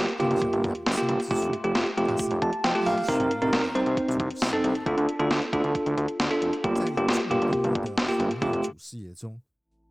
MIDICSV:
0, 0, Header, 1, 4, 480
1, 0, Start_track
1, 0, Tempo, 444444
1, 1413, Time_signature, 4, 2, 24, 8
1, 9433, End_track
2, 0, Start_track
2, 0, Title_t, "Tine electric piano"
2, 0, Program_c, 0, 4
2, 213, Note_on_c, 0, 58, 83
2, 213, Note_on_c, 0, 65, 73
2, 213, Note_on_c, 0, 67, 90
2, 772, Note_off_c, 0, 58, 0
2, 772, Note_off_c, 0, 65, 0
2, 772, Note_off_c, 0, 67, 0
2, 1053, Note_on_c, 0, 65, 70
2, 1053, Note_on_c, 0, 67, 86
2, 1054, Note_on_c, 0, 58, 78
2, 1292, Note_off_c, 0, 58, 0
2, 1292, Note_off_c, 0, 65, 0
2, 1292, Note_off_c, 0, 67, 0
2, 1412, Note_on_c, 0, 65, 78
2, 1413, Note_on_c, 0, 57, 86
2, 1413, Note_on_c, 0, 67, 91
2, 1652, Note_off_c, 0, 57, 0
2, 1652, Note_off_c, 0, 65, 0
2, 1652, Note_off_c, 0, 67, 0
2, 1773, Note_on_c, 0, 57, 76
2, 1773, Note_on_c, 0, 65, 73
2, 1773, Note_on_c, 0, 67, 87
2, 2012, Note_off_c, 0, 57, 0
2, 2012, Note_off_c, 0, 65, 0
2, 2012, Note_off_c, 0, 67, 0
2, 2133, Note_on_c, 0, 57, 80
2, 2133, Note_on_c, 0, 65, 73
2, 2133, Note_on_c, 0, 67, 87
2, 2613, Note_on_c, 0, 81, 67
2, 2691, Note_off_c, 0, 57, 0
2, 2691, Note_off_c, 0, 65, 0
2, 2691, Note_off_c, 0, 67, 0
2, 2836, Note_off_c, 0, 81, 0
2, 2852, Note_on_c, 0, 79, 73
2, 2971, Note_on_c, 0, 57, 76
2, 2971, Note_on_c, 0, 67, 84
2, 2972, Note_on_c, 0, 65, 72
2, 3075, Note_off_c, 0, 79, 0
2, 3092, Note_on_c, 0, 77, 70
2, 3211, Note_off_c, 0, 57, 0
2, 3211, Note_off_c, 0, 65, 0
2, 3211, Note_off_c, 0, 67, 0
2, 3315, Note_off_c, 0, 77, 0
2, 3332, Note_on_c, 0, 60, 84
2, 3332, Note_on_c, 0, 63, 77
2, 3332, Note_on_c, 0, 70, 92
2, 3572, Note_off_c, 0, 60, 0
2, 3572, Note_off_c, 0, 63, 0
2, 3572, Note_off_c, 0, 70, 0
2, 3691, Note_on_c, 0, 60, 77
2, 3692, Note_on_c, 0, 63, 74
2, 3692, Note_on_c, 0, 70, 91
2, 3931, Note_off_c, 0, 60, 0
2, 3932, Note_off_c, 0, 63, 0
2, 3932, Note_off_c, 0, 70, 0
2, 4051, Note_on_c, 0, 60, 80
2, 4051, Note_on_c, 0, 63, 72
2, 4051, Note_on_c, 0, 72, 90
2, 4611, Note_off_c, 0, 60, 0
2, 4611, Note_off_c, 0, 63, 0
2, 4611, Note_off_c, 0, 72, 0
2, 4892, Note_on_c, 0, 60, 80
2, 4892, Note_on_c, 0, 63, 69
2, 4892, Note_on_c, 0, 69, 85
2, 5132, Note_off_c, 0, 60, 0
2, 5132, Note_off_c, 0, 63, 0
2, 5132, Note_off_c, 0, 69, 0
2, 5252, Note_on_c, 0, 62, 87
2, 5252, Note_on_c, 0, 65, 77
2, 5252, Note_on_c, 0, 69, 91
2, 5492, Note_off_c, 0, 62, 0
2, 5492, Note_off_c, 0, 65, 0
2, 5492, Note_off_c, 0, 69, 0
2, 5611, Note_on_c, 0, 62, 80
2, 5611, Note_on_c, 0, 65, 72
2, 5611, Note_on_c, 0, 69, 87
2, 5851, Note_off_c, 0, 62, 0
2, 5851, Note_off_c, 0, 65, 0
2, 5851, Note_off_c, 0, 69, 0
2, 5972, Note_on_c, 0, 62, 79
2, 5972, Note_on_c, 0, 65, 74
2, 5972, Note_on_c, 0, 69, 90
2, 6531, Note_off_c, 0, 62, 0
2, 6531, Note_off_c, 0, 65, 0
2, 6531, Note_off_c, 0, 69, 0
2, 6812, Note_on_c, 0, 65, 70
2, 6812, Note_on_c, 0, 69, 84
2, 6813, Note_on_c, 0, 62, 76
2, 7052, Note_off_c, 0, 62, 0
2, 7052, Note_off_c, 0, 65, 0
2, 7052, Note_off_c, 0, 69, 0
2, 7173, Note_on_c, 0, 58, 86
2, 7173, Note_on_c, 0, 65, 75
2, 7173, Note_on_c, 0, 67, 93
2, 7412, Note_off_c, 0, 58, 0
2, 7412, Note_off_c, 0, 65, 0
2, 7412, Note_off_c, 0, 67, 0
2, 7532, Note_on_c, 0, 67, 90
2, 7533, Note_on_c, 0, 58, 79
2, 7533, Note_on_c, 0, 65, 74
2, 7772, Note_off_c, 0, 58, 0
2, 7772, Note_off_c, 0, 65, 0
2, 7772, Note_off_c, 0, 67, 0
2, 7892, Note_on_c, 0, 65, 77
2, 7893, Note_on_c, 0, 58, 82
2, 7893, Note_on_c, 0, 67, 90
2, 8451, Note_off_c, 0, 58, 0
2, 8451, Note_off_c, 0, 65, 0
2, 8452, Note_off_c, 0, 67, 0
2, 8732, Note_on_c, 0, 58, 78
2, 8732, Note_on_c, 0, 65, 71
2, 8732, Note_on_c, 0, 67, 86
2, 8972, Note_off_c, 0, 58, 0
2, 8972, Note_off_c, 0, 65, 0
2, 8972, Note_off_c, 0, 67, 0
2, 9092, Note_on_c, 0, 57, 84
2, 9092, Note_on_c, 0, 65, 76
2, 9093, Note_on_c, 0, 67, 91
2, 9332, Note_off_c, 0, 57, 0
2, 9332, Note_off_c, 0, 65, 0
2, 9332, Note_off_c, 0, 67, 0
2, 9433, End_track
3, 0, Start_track
3, 0, Title_t, "Analog synth bass"
3, 0, Program_c, 1, 38
3, 213, Note_on_c, 1, 31, 94
3, 312, Note_off_c, 1, 31, 0
3, 333, Note_on_c, 1, 31, 102
3, 433, Note_off_c, 1, 31, 0
3, 573, Note_on_c, 1, 31, 97
3, 673, Note_off_c, 1, 31, 0
3, 694, Note_on_c, 1, 31, 94
3, 793, Note_off_c, 1, 31, 0
3, 934, Note_on_c, 1, 31, 100
3, 1033, Note_off_c, 1, 31, 0
3, 1173, Note_on_c, 1, 31, 99
3, 1273, Note_off_c, 1, 31, 0
3, 1413, Note_on_c, 1, 29, 112
3, 1513, Note_off_c, 1, 29, 0
3, 1533, Note_on_c, 1, 29, 92
3, 1632, Note_off_c, 1, 29, 0
3, 1772, Note_on_c, 1, 29, 91
3, 1872, Note_off_c, 1, 29, 0
3, 1891, Note_on_c, 1, 29, 101
3, 1992, Note_off_c, 1, 29, 0
3, 2132, Note_on_c, 1, 29, 97
3, 2232, Note_off_c, 1, 29, 0
3, 2252, Note_on_c, 1, 29, 97
3, 2352, Note_off_c, 1, 29, 0
3, 2492, Note_on_c, 1, 29, 99
3, 2592, Note_off_c, 1, 29, 0
3, 2614, Note_on_c, 1, 29, 92
3, 2713, Note_off_c, 1, 29, 0
3, 2852, Note_on_c, 1, 29, 98
3, 2952, Note_off_c, 1, 29, 0
3, 3092, Note_on_c, 1, 34, 92
3, 3192, Note_off_c, 1, 34, 0
3, 3333, Note_on_c, 1, 36, 107
3, 3433, Note_off_c, 1, 36, 0
3, 3451, Note_on_c, 1, 36, 102
3, 3552, Note_off_c, 1, 36, 0
3, 3691, Note_on_c, 1, 36, 97
3, 3792, Note_off_c, 1, 36, 0
3, 3811, Note_on_c, 1, 36, 98
3, 3912, Note_off_c, 1, 36, 0
3, 4051, Note_on_c, 1, 36, 98
3, 4151, Note_off_c, 1, 36, 0
3, 4172, Note_on_c, 1, 36, 98
3, 4272, Note_off_c, 1, 36, 0
3, 4411, Note_on_c, 1, 36, 96
3, 4511, Note_off_c, 1, 36, 0
3, 4533, Note_on_c, 1, 36, 99
3, 4633, Note_off_c, 1, 36, 0
3, 4772, Note_on_c, 1, 36, 99
3, 4872, Note_off_c, 1, 36, 0
3, 5012, Note_on_c, 1, 36, 96
3, 5112, Note_off_c, 1, 36, 0
3, 5253, Note_on_c, 1, 38, 108
3, 5352, Note_off_c, 1, 38, 0
3, 5372, Note_on_c, 1, 38, 100
3, 5472, Note_off_c, 1, 38, 0
3, 5613, Note_on_c, 1, 38, 96
3, 5713, Note_off_c, 1, 38, 0
3, 5733, Note_on_c, 1, 38, 106
3, 5832, Note_off_c, 1, 38, 0
3, 5973, Note_on_c, 1, 38, 92
3, 6073, Note_off_c, 1, 38, 0
3, 6093, Note_on_c, 1, 38, 94
3, 6193, Note_off_c, 1, 38, 0
3, 6332, Note_on_c, 1, 38, 99
3, 6432, Note_off_c, 1, 38, 0
3, 6452, Note_on_c, 1, 38, 106
3, 6552, Note_off_c, 1, 38, 0
3, 6692, Note_on_c, 1, 38, 98
3, 6792, Note_off_c, 1, 38, 0
3, 6931, Note_on_c, 1, 29, 94
3, 7031, Note_off_c, 1, 29, 0
3, 7173, Note_on_c, 1, 31, 104
3, 7273, Note_off_c, 1, 31, 0
3, 7292, Note_on_c, 1, 31, 97
3, 7392, Note_off_c, 1, 31, 0
3, 7532, Note_on_c, 1, 31, 100
3, 7632, Note_off_c, 1, 31, 0
3, 7652, Note_on_c, 1, 31, 103
3, 7752, Note_off_c, 1, 31, 0
3, 7892, Note_on_c, 1, 31, 92
3, 7992, Note_off_c, 1, 31, 0
3, 8012, Note_on_c, 1, 31, 104
3, 8112, Note_off_c, 1, 31, 0
3, 8252, Note_on_c, 1, 31, 97
3, 8352, Note_off_c, 1, 31, 0
3, 8374, Note_on_c, 1, 31, 96
3, 8473, Note_off_c, 1, 31, 0
3, 8613, Note_on_c, 1, 31, 99
3, 8713, Note_off_c, 1, 31, 0
3, 8853, Note_on_c, 1, 31, 95
3, 8953, Note_off_c, 1, 31, 0
3, 9093, Note_on_c, 1, 29, 116
3, 9193, Note_off_c, 1, 29, 0
3, 9213, Note_on_c, 1, 29, 99
3, 9313, Note_off_c, 1, 29, 0
3, 9433, End_track
4, 0, Start_track
4, 0, Title_t, "Drums"
4, 93, Note_on_c, 9, 42, 48
4, 201, Note_off_c, 9, 42, 0
4, 216, Note_on_c, 9, 42, 72
4, 324, Note_off_c, 9, 42, 0
4, 332, Note_on_c, 9, 42, 44
4, 440, Note_off_c, 9, 42, 0
4, 450, Note_on_c, 9, 36, 87
4, 453, Note_on_c, 9, 42, 68
4, 558, Note_off_c, 9, 36, 0
4, 561, Note_off_c, 9, 42, 0
4, 572, Note_on_c, 9, 42, 46
4, 680, Note_off_c, 9, 42, 0
4, 694, Note_on_c, 9, 36, 91
4, 695, Note_on_c, 9, 42, 67
4, 802, Note_off_c, 9, 36, 0
4, 803, Note_off_c, 9, 42, 0
4, 810, Note_on_c, 9, 42, 49
4, 918, Note_off_c, 9, 42, 0
4, 933, Note_on_c, 9, 42, 78
4, 934, Note_on_c, 9, 38, 100
4, 1041, Note_off_c, 9, 42, 0
4, 1042, Note_off_c, 9, 38, 0
4, 1053, Note_on_c, 9, 42, 57
4, 1161, Note_off_c, 9, 42, 0
4, 1174, Note_on_c, 9, 42, 70
4, 1282, Note_off_c, 9, 42, 0
4, 1293, Note_on_c, 9, 42, 48
4, 1401, Note_off_c, 9, 42, 0
4, 1413, Note_on_c, 9, 36, 105
4, 1413, Note_on_c, 9, 42, 64
4, 1521, Note_off_c, 9, 36, 0
4, 1521, Note_off_c, 9, 42, 0
4, 1535, Note_on_c, 9, 42, 58
4, 1643, Note_off_c, 9, 42, 0
4, 1655, Note_on_c, 9, 42, 73
4, 1763, Note_off_c, 9, 42, 0
4, 1772, Note_on_c, 9, 42, 46
4, 1880, Note_off_c, 9, 42, 0
4, 1890, Note_on_c, 9, 42, 63
4, 1893, Note_on_c, 9, 38, 115
4, 1998, Note_off_c, 9, 42, 0
4, 2001, Note_off_c, 9, 38, 0
4, 2013, Note_on_c, 9, 42, 48
4, 2121, Note_off_c, 9, 42, 0
4, 2134, Note_on_c, 9, 42, 71
4, 2242, Note_off_c, 9, 42, 0
4, 2251, Note_on_c, 9, 42, 46
4, 2359, Note_off_c, 9, 42, 0
4, 2370, Note_on_c, 9, 36, 88
4, 2372, Note_on_c, 9, 42, 68
4, 2478, Note_off_c, 9, 36, 0
4, 2480, Note_off_c, 9, 42, 0
4, 2491, Note_on_c, 9, 42, 49
4, 2599, Note_off_c, 9, 42, 0
4, 2613, Note_on_c, 9, 36, 89
4, 2614, Note_on_c, 9, 42, 64
4, 2721, Note_off_c, 9, 36, 0
4, 2722, Note_off_c, 9, 42, 0
4, 2729, Note_on_c, 9, 42, 49
4, 2837, Note_off_c, 9, 42, 0
4, 2853, Note_on_c, 9, 42, 79
4, 2854, Note_on_c, 9, 38, 103
4, 2961, Note_off_c, 9, 42, 0
4, 2962, Note_off_c, 9, 38, 0
4, 2972, Note_on_c, 9, 42, 53
4, 3080, Note_off_c, 9, 42, 0
4, 3093, Note_on_c, 9, 42, 68
4, 3201, Note_off_c, 9, 42, 0
4, 3213, Note_on_c, 9, 42, 47
4, 3321, Note_off_c, 9, 42, 0
4, 3333, Note_on_c, 9, 36, 104
4, 3333, Note_on_c, 9, 42, 65
4, 3441, Note_off_c, 9, 36, 0
4, 3441, Note_off_c, 9, 42, 0
4, 3455, Note_on_c, 9, 42, 59
4, 3563, Note_off_c, 9, 42, 0
4, 3575, Note_on_c, 9, 42, 74
4, 3683, Note_off_c, 9, 42, 0
4, 3692, Note_on_c, 9, 42, 45
4, 3800, Note_off_c, 9, 42, 0
4, 3810, Note_on_c, 9, 42, 63
4, 3812, Note_on_c, 9, 38, 112
4, 3918, Note_off_c, 9, 42, 0
4, 3920, Note_off_c, 9, 38, 0
4, 3933, Note_on_c, 9, 42, 47
4, 4041, Note_off_c, 9, 42, 0
4, 4055, Note_on_c, 9, 42, 73
4, 4163, Note_off_c, 9, 42, 0
4, 4171, Note_on_c, 9, 42, 44
4, 4279, Note_off_c, 9, 42, 0
4, 4289, Note_on_c, 9, 36, 87
4, 4292, Note_on_c, 9, 42, 69
4, 4397, Note_off_c, 9, 36, 0
4, 4400, Note_off_c, 9, 42, 0
4, 4411, Note_on_c, 9, 42, 47
4, 4519, Note_off_c, 9, 42, 0
4, 4533, Note_on_c, 9, 36, 85
4, 4534, Note_on_c, 9, 42, 66
4, 4641, Note_off_c, 9, 36, 0
4, 4642, Note_off_c, 9, 42, 0
4, 4649, Note_on_c, 9, 42, 51
4, 4757, Note_off_c, 9, 42, 0
4, 4772, Note_on_c, 9, 42, 76
4, 4773, Note_on_c, 9, 38, 107
4, 4880, Note_off_c, 9, 42, 0
4, 4881, Note_off_c, 9, 38, 0
4, 4892, Note_on_c, 9, 42, 56
4, 5000, Note_off_c, 9, 42, 0
4, 5013, Note_on_c, 9, 42, 70
4, 5121, Note_off_c, 9, 42, 0
4, 5133, Note_on_c, 9, 42, 47
4, 5241, Note_off_c, 9, 42, 0
4, 5252, Note_on_c, 9, 42, 62
4, 5253, Note_on_c, 9, 36, 107
4, 5360, Note_off_c, 9, 42, 0
4, 5361, Note_off_c, 9, 36, 0
4, 5375, Note_on_c, 9, 42, 57
4, 5483, Note_off_c, 9, 42, 0
4, 5494, Note_on_c, 9, 42, 72
4, 5602, Note_off_c, 9, 42, 0
4, 5611, Note_on_c, 9, 42, 46
4, 5719, Note_off_c, 9, 42, 0
4, 5730, Note_on_c, 9, 42, 64
4, 5732, Note_on_c, 9, 38, 112
4, 5838, Note_off_c, 9, 42, 0
4, 5840, Note_off_c, 9, 38, 0
4, 5852, Note_on_c, 9, 42, 48
4, 5960, Note_off_c, 9, 42, 0
4, 5973, Note_on_c, 9, 36, 93
4, 5975, Note_on_c, 9, 42, 74
4, 6081, Note_off_c, 9, 36, 0
4, 6083, Note_off_c, 9, 42, 0
4, 6091, Note_on_c, 9, 42, 45
4, 6199, Note_off_c, 9, 42, 0
4, 6209, Note_on_c, 9, 36, 85
4, 6212, Note_on_c, 9, 42, 68
4, 6317, Note_off_c, 9, 36, 0
4, 6320, Note_off_c, 9, 42, 0
4, 6332, Note_on_c, 9, 42, 48
4, 6440, Note_off_c, 9, 42, 0
4, 6454, Note_on_c, 9, 42, 67
4, 6562, Note_off_c, 9, 42, 0
4, 6569, Note_on_c, 9, 42, 50
4, 6677, Note_off_c, 9, 42, 0
4, 6693, Note_on_c, 9, 42, 74
4, 6694, Note_on_c, 9, 38, 107
4, 6801, Note_off_c, 9, 42, 0
4, 6802, Note_off_c, 9, 38, 0
4, 6812, Note_on_c, 9, 42, 55
4, 6920, Note_off_c, 9, 42, 0
4, 6933, Note_on_c, 9, 42, 70
4, 7041, Note_off_c, 9, 42, 0
4, 7053, Note_on_c, 9, 42, 47
4, 7161, Note_off_c, 9, 42, 0
4, 7173, Note_on_c, 9, 36, 106
4, 7173, Note_on_c, 9, 42, 66
4, 7281, Note_off_c, 9, 36, 0
4, 7281, Note_off_c, 9, 42, 0
4, 7295, Note_on_c, 9, 42, 56
4, 7403, Note_off_c, 9, 42, 0
4, 7415, Note_on_c, 9, 42, 76
4, 7523, Note_off_c, 9, 42, 0
4, 7532, Note_on_c, 9, 42, 49
4, 7640, Note_off_c, 9, 42, 0
4, 7650, Note_on_c, 9, 42, 65
4, 7653, Note_on_c, 9, 38, 111
4, 7758, Note_off_c, 9, 42, 0
4, 7761, Note_off_c, 9, 38, 0
4, 7773, Note_on_c, 9, 42, 48
4, 7881, Note_off_c, 9, 42, 0
4, 7895, Note_on_c, 9, 42, 71
4, 8003, Note_off_c, 9, 42, 0
4, 8011, Note_on_c, 9, 42, 46
4, 8119, Note_off_c, 9, 42, 0
4, 8130, Note_on_c, 9, 36, 88
4, 8132, Note_on_c, 9, 42, 70
4, 8238, Note_off_c, 9, 36, 0
4, 8240, Note_off_c, 9, 42, 0
4, 8252, Note_on_c, 9, 42, 47
4, 8360, Note_off_c, 9, 42, 0
4, 8374, Note_on_c, 9, 36, 91
4, 8374, Note_on_c, 9, 42, 66
4, 8482, Note_off_c, 9, 36, 0
4, 8482, Note_off_c, 9, 42, 0
4, 8489, Note_on_c, 9, 42, 51
4, 8597, Note_off_c, 9, 42, 0
4, 8613, Note_on_c, 9, 42, 76
4, 8614, Note_on_c, 9, 38, 103
4, 8721, Note_off_c, 9, 42, 0
4, 8722, Note_off_c, 9, 38, 0
4, 8732, Note_on_c, 9, 42, 54
4, 8840, Note_off_c, 9, 42, 0
4, 8854, Note_on_c, 9, 42, 68
4, 8962, Note_off_c, 9, 42, 0
4, 8973, Note_on_c, 9, 42, 47
4, 9081, Note_off_c, 9, 42, 0
4, 9093, Note_on_c, 9, 36, 104
4, 9093, Note_on_c, 9, 42, 64
4, 9201, Note_off_c, 9, 36, 0
4, 9201, Note_off_c, 9, 42, 0
4, 9215, Note_on_c, 9, 42, 57
4, 9323, Note_off_c, 9, 42, 0
4, 9334, Note_on_c, 9, 42, 75
4, 9433, Note_off_c, 9, 42, 0
4, 9433, End_track
0, 0, End_of_file